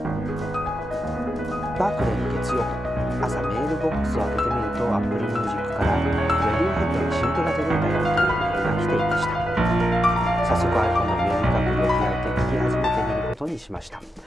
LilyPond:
\new Staff \with { instrumentName = "Grand piano" } { \time 4/4 \key gis \minor \tempo 4 = 127 << { r4 dis'''8 r2 r8 | r4 dis'''8 r2 r8 | r4 e'''8 r2 r8 | r4 e'''8 r2 r8 |
\key ces \lydian r4 f'''8 r2 r8 | r4 d'''8 r2 r8 | r4 b''8 r4. a''8 r8 | } \\ { gis,,16 b16 gis'16 b'8 gis''16 b'16 dis''16 dis,16 b16 gis'16 b'16 dis'''16 gis''16 b'16 dis''16 | b,,16 b16 gis'16 b'8 gis''16 b'16 dis''16 b,,16 b16 gis'16 b'16 dis'''16 gis''16 b'16 dis''16 | cis,16 b16 gis'16 b'8 gis''16 b'16 e''16 gis,16 b16 gis'16 b'16 e'''16 gis''16 b'16 e''16 | <e,, e,>16 cis'16 gis'16 cis''8 gis''16 cis''16 e''16 e,16 cis'16 gis'16 cis''16 e'''16 gis''16 cis''16 e''16 |
aes,,16 f'16 ces''16 f''8 ces'''16 f''16 ces''16 aes,,16 f'16 ces''16 f''16 f'''16 ces'''16 f''16 ces''16 | bes,,16 f'16 bes'16 f''8 bes''16 f''16 d''16 f,16 f'16 bes'16 f''16 d'''16 bes''16 f''16 d''16 | b,,16 dis'16 fis'16 dis''8 fis''16 dis''16 b'16 b,,16 dis'16 fis'16 dis''8 fis''16 dis''16 a'16 | } >> }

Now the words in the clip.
バークレーの月曜日。朝メールボックスを開けてみると Apple Music から「Radiohead の新譜が届いたよ」というメールが来ていました。早速 iPhone のミュージックアプリを開いて聴き始めてみることにしました。